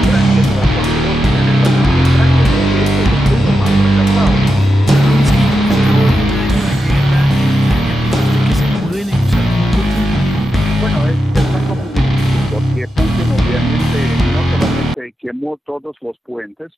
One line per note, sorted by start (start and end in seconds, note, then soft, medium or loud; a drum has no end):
0.02 0.22 C1 loud
0.02 0.22 C2 medium
0.02 0.23 G2 loud
0.02 kick loud
0.02 crash loud
0.23 0.43 C1 medium
0.23 0.42 C2 medium
0.23 0.42 G2 medium
0.43 0.63 C1 medium
0.43 0.62 C2 medium
0.43 0.62 G2 medium
0.43 ride medium
0.62 1.20 D#1 loud
0.62 1.23 D#2 loud
0.62 1.23 A#2 loud
0.62 1.23 D#3 loud
0.62 kick medium
0.84 ride medium
1.24 1.81 C1 loud
1.24 1.83 C2 medium
1.24 1.83 G2 medium
1.24 1.82 C3 loud
1.24 kick loud
1.24 ride medium
1.65 snare loud
1.65 ride loud
1.83 2.41 F1 loud
1.83 2.43 F2 loud
1.83 2.44 C3 loud
1.83 2.44 F3 loud
1.83 kick loud
2.05 ride medium
2.45 3.02 G1 medium
2.45 3.05 G2 medium
2.45 3.05 D3 loud
2.45 3.05 G3 loud
2.45 kick loud
2.45 ride loud
2.86 ride medium
3.05 3.25 C#1 medium
3.05 3.25 C#2 medium
3.05 3.25 G#2 loud
3.05 kick loud
3.26 3.45 C1 medium
3.26 3.46 C2 medium
3.26 3.46 G2 medium
3.26 kick medium
3.26 ride loud
3.47 3.66 C1 medium
3.47 3.67 C2 medium
3.47 3.66 G2 medium
3.66 4.23 G1 loud
3.66 4.26 G2 medium
3.66 4.27 D3 medium
3.66 4.27 G3 medium
3.66 ride medium
4.07 ride loud
4.27 4.46 C1 loud
4.27 4.46 C2 medium
4.27 4.47 G2 loud
4.27 kick loud
4.47 4.85 C1 medium
4.47 4.80 C2 medium
4.47 4.80 G2 medium
4.47 ride medium
4.87 5.25 C#1 medium
4.87 5.27 C#2 medium
4.87 5.27 G#2 medium
4.87 5.28 C#3 loud
4.87 snare loud
4.87 ride loud
5.28 5.47 C1 medium
5.28 5.47 C2 medium
5.28 5.48 G2 medium
5.28 kick loud
5.28 ride medium
5.47 5.67 C#1 medium
5.47 5.68 C#2 medium
5.47 5.68 G#2 loud
5.47 snare soft
5.68 6.06 C1 medium
5.68 6.08 C2 medium
5.68 6.09 G2 medium
5.68 6.09 C3 loud
5.68 snare medium
5.89 high tom medium
6.09 6.47 G#1 loud
6.09 6.49 G#2 loud
6.09 6.49 D#3 loud
6.09 6.49 G#3 loud
6.09 mid tom medium
6.29 floor tom medium
6.49 6.68 C1 loud
6.49 6.69 C2 medium
6.49 6.70 G2 loud
6.49 kick loud
6.49 crash loud
6.69 6.89 C1 medium
6.69 6.89 C2 medium
6.69 6.90 G2 medium
6.89 7.28 C#1 loud
6.89 7.29 C#2 medium
6.89 7.30 G#2 medium
6.89 7.30 C#3 medium
6.89 kick loud
7.30 7.68 C1 medium
7.30 7.70 C2 medium
7.30 7.70 G2 medium
7.30 7.70 C3 medium
7.30 open hi-hat medium
7.70 8.09 D#1 loud
7.70 8.09 D#2 medium
7.70 8.10 A#2 medium
7.70 8.11 D#3 medium
7.70 kick loud
8.10 8.49 C1 loud
8.10 8.50 C2 medium
8.10 8.51 G2 loud
8.10 8.51 C3 medium
8.10 snare loud
8.10 open hi-hat medium
8.51 8.71 C#1 medium
8.51 8.71 C#2 loud
8.51 8.71 G#2 medium
8.51 kick loud
8.72 muted distorted electric guitar stroke medium
8.72 muted picked electric bass stroke soft
8.72 snare soft
8.92 open hi-hat medium
9.12 9.32 C1 medium
9.12 9.31 C2 medium
9.12 9.32 G2 medium
9.32 9.71 A#1 medium
9.32 9.72 A#2 medium
9.32 9.72 F3 loud
9.32 9.73 A#3 loud
9.32 kick loud
9.73 10.11 G#1 loud
9.73 10.13 G#2 medium
9.73 10.13 D#3 loud
9.73 10.14 G#3 medium
9.73 kick loud
9.73 open hi-hat medium
10.13 10.33 F#1 medium
10.13 10.33 F#2 medium
10.13 10.33 C#3 medium
10.35 10.53 C1 medium
10.35 10.53 C2 medium
10.35 10.54 G2 medium
10.53 10.92 G#1 medium
10.53 10.94 G#2 medium
10.53 10.94 D#3 medium
10.53 10.94 G#3 medium
10.53 kick loud
10.53 open hi-hat medium
10.94 11.33 C1 medium
10.94 11.28 C2 medium
10.94 11.28 G2 medium
11.34 11.74 C1 medium
11.34 11.68 C2 medium
11.34 11.68 G2 medium
11.34 kick medium
11.34 snare loud
11.34 open hi-hat medium
11.95 12.34 C1 loud
11.95 12.35 C2 medium
11.95 12.35 G2 medium
11.95 12.36 C3 medium
11.95 kick loud
12.18 open hi-hat medium
12.36 12.76 C1 medium
12.36 12.69 C2 medium
12.36 12.70 G2 medium
12.96 13.17 D#1 loud
12.96 13.16 D#2 medium
12.96 13.16 A#2 loud
12.96 kick loud
12.96 open hi-hat medium
13.17 13.38 D#1 medium
13.17 13.36 D#2 medium
13.17 13.37 A#2 medium
13.37 13.77 D#1 loud
13.37 13.77 D#2 medium
13.37 13.77 A#2 medium
13.37 13.78 D#3 medium
13.37 kick loud
13.78 14.18 D#1 medium
13.78 14.18 D#2 medium
13.78 14.19 A#2 medium
13.78 14.19 D#3 medium
13.78 open hi-hat medium
14.19 14.58 F1 medium
14.19 14.58 F2 medium
14.19 14.59 C3 medium
14.19 14.60 F3 medium
14.19 kick loud
14.59 14.94 D#1 loud
14.59 14.94 D#2 medium
14.59 14.94 A#2 loud
14.59 14.94 D#3 loud
14.59 snare loud
14.59 open hi-hat medium